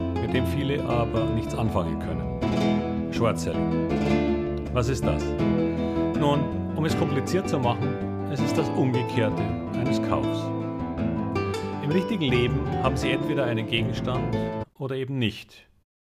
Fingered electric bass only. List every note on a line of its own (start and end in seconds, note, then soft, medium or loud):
0.00 0.21 F2 medium
0.26 0.54 F2 medium
0.54 0.85 D#2 medium
0.92 1.15 D2 medium
1.20 1.43 D2 medium
1.48 1.63 D2 medium
1.66 1.74 E2 medium
1.76 2.05 E2 medium
2.04 2.35 B1 medium
2.41 2.49 E2 medium
2.50 2.89 E2 medium
2.97 3.13 E2 medium
3.16 3.47 E2 medium
3.53 3.84 E2 medium
3.90 3.98 D2 medium
4.00 4.38 D2 medium
4.46 4.62 D2 medium
4.65 4.96 D2 medium
5.03 5.33 D2 loud
5.40 5.47 E2 medium
5.49 5.87 E2 medium
5.96 6.11 E2 medium
6.14 6.45 E2 loud
6.52 6.82 F#2 medium
6.89 6.97 G2 medium
6.98 7.36 G2 medium
7.45 7.60 G2 medium
7.64 7.94 G2 medium
8.01 8.31 G2 medium
8.38 8.53 A2 medium
8.65 9.19 A2 medium
9.30 9.46 E2 medium
9.49 9.64 E2 medium
9.67 9.83 G#2 medium
9.86 10.01 A2 medium
10.14 10.68 A2 medium
10.79 10.95 E2 medium
10.98 11.13 E2 loud
11.16 11.32 A2 medium
11.36 11.51 G2 medium
11.63 12.17 G3 medium
12.28 12.44 D2 medium
12.47 12.62 D2 medium
12.66 12.81 E2 medium
12.84 13.00 D2 medium
13.12 13.66 D3 medium
13.77 13.93 A1 medium
13.96 14.11 A1 medium
14.14 14.30 A#1 medium
14.33 14.48 A1 medium
14.60 14.64 A2 medium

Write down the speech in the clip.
mit dem viele aber nichts anfangen können. Short Selling. Was ist das? Nun, um es kompliziert zu machen, es ist das Umgekehrte eines Kaufs. Im richtigen Leben haben Sie entweder einen Gegenstand oder eben nicht.